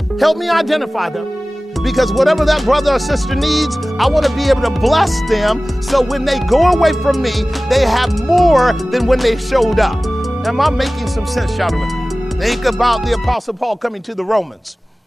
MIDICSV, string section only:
0, 0, Header, 1, 2, 480
1, 0, Start_track
1, 0, Key_signature, 3, "minor"
1, 0, Tempo, 413793
1, 121, Time_signature, 4, 2, 24, 8
1, 15476, End_track
2, 0, Start_track
2, 0, Title_t, "String section"
2, 0, Program_c, 0, 48
2, 2039, Note_on_c, 0, 69, 83
2, 2039, Note_on_c, 0, 88, 93
2, 2040, Note_on_c, 0, 78, 78
2, 3940, Note_off_c, 0, 69, 0
2, 3940, Note_off_c, 0, 88, 0
2, 3959, Note_on_c, 0, 61, 86
2, 3959, Note_on_c, 0, 86, 97
2, 5860, Note_off_c, 0, 61, 0
2, 5860, Note_off_c, 0, 86, 0
2, 5880, Note_on_c, 0, 68, 88
2, 5880, Note_on_c, 0, 88, 100
2, 7753, Note_off_c, 0, 78, 0
2, 7781, Note_off_c, 0, 68, 0
2, 7801, Note_on_c, 0, 73, 85
2, 7802, Note_on_c, 0, 80, 79
2, 9702, Note_off_c, 0, 73, 0
2, 9702, Note_off_c, 0, 80, 0
2, 9721, Note_on_c, 0, 69, 84
2, 9721, Note_on_c, 0, 78, 80
2, 11594, Note_off_c, 0, 88, 0
2, 11621, Note_off_c, 0, 69, 0
2, 11640, Note_on_c, 0, 86, 93
2, 11641, Note_on_c, 0, 61, 86
2, 13541, Note_off_c, 0, 61, 0
2, 13541, Note_off_c, 0, 86, 0
2, 13561, Note_on_c, 0, 68, 83
2, 13561, Note_on_c, 0, 88, 94
2, 15434, Note_off_c, 0, 78, 0
2, 15461, Note_off_c, 0, 68, 0
2, 15476, Note_off_c, 0, 88, 0
2, 15476, End_track
0, 0, End_of_file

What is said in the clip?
Help me identify them. Because whatever that brother or sister needs, I want to be able to bless them so when they go away from me, they have more than when they showed up. Am I making some sense, shout Think about the Apostle Paul coming to the Romans